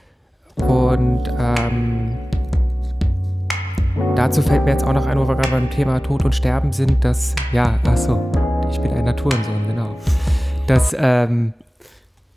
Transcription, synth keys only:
0.57 D3 A3 B3 C#4
0.62 F#4
3.96 D3 A3 B3 C#4
4.01 F#4
4.44 D#3 A#3 C4 D4
4.49 G4
7.83 D#3 A#3 C4 D4
7.88 F4
8.32 E3 B3 C#4 D#4
8.37 G#4
10.76 B4 D#5

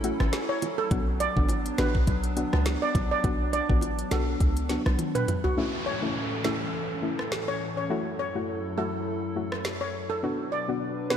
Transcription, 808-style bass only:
Already playing: A1
0.20 G#1
0.91 B1
1.37 G#1
1.78 A1
2.07 B1
2.53 C#2
2.95 B1
3.24 B1
3.70 A1
4.11 B1
4.40 C#2
4.86 B1

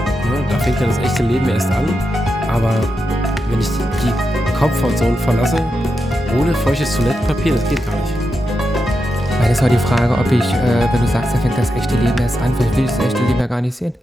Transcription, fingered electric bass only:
0.07 F#1
1.44 F#2
1.99 G#1
2.97 G#1
3.92 G#1
4.47 A#1
5.85 F1
6.40 G#1
7.38 G#1
8.32 G#1
8.88 F#1
10.25 F#2
10.80 G#1
11.78 G#1
13.00 G#2
13.28 A#1

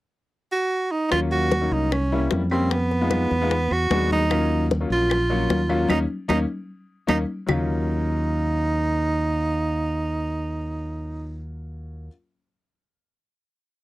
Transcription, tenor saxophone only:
0.52 F#4
0.91 D#4
1.11 F4
1.32 F#4
1.73 D#4
1.92 C#4
2.51 C4
2.71 B3
3.73 F#4
4.12 D#4
4.92 F4
5.90 D#4
6.29 D#4
7.09 D#4
7.49 D#4

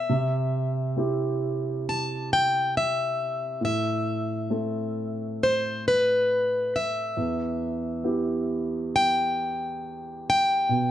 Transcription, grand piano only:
0.09 C3
0.97 C4 E4 G4
3.61 A2
4.50 A3 C4 A4
7.17 E2
8.04 B3 E4 G4
10.69 B2

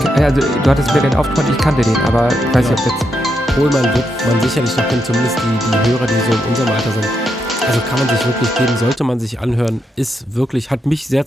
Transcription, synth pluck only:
0.06 E5
0.88 G5
1.59 C6
1.95 C6
2.77 A5
2.89 C6
3.25 C6
3.84 E5
4.78 E5
5.73 E5
6.67 E5
7.62 E5
8.09 E5
8.56 E5

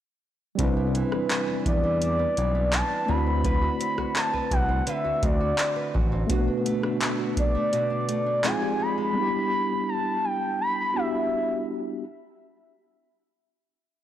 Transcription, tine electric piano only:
0.55 G3 C4
0.60 D4 E4
0.64 B4
3.06 A3 C4
3.10 E4 F#4
3.15 B4
6.27 A3 B3
6.31 D4 F#4
6.36 B4
8.43 G#3 C4 D#4 F4 G#4
9.13 G3 B3
9.17 D4 E4
9.22 G4
10.94 B3 D4 E4 F#4
10.98 G4

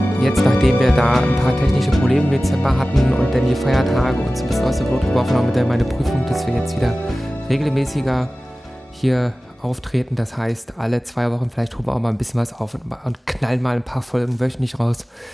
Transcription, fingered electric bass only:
Already playing: G2
0.37 G2
0.89 D2
1.66 G2
1.93 F#2
2.44 F#2
2.96 C#2
3.73 F#2
3.99 B1
4.51 B1
5.02 F#2
5.80 B1
6.06 E2
6.57 E2
7.09 A1
7.86 A1
8.12 D2
8.64 D2
9.16 A1
9.93 D2
10.19 D2
10.71 D2
11.22 A1
12.00 D2

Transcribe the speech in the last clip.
jetzt, nachdem wir da ein paar technische Probleme im Dezember hatten und dann die Feiertage uns ein bisschen aus dem Lot geworfen haben und dann meine Prüfung, dass wir jetzt wieder regelmäßiger hier auftreten. Das heißt, alle zwei Wochen vielleicht holen wir auch mal ein bisschen was auf und, und knallen mal ein paar Folgen wöchentlich raus.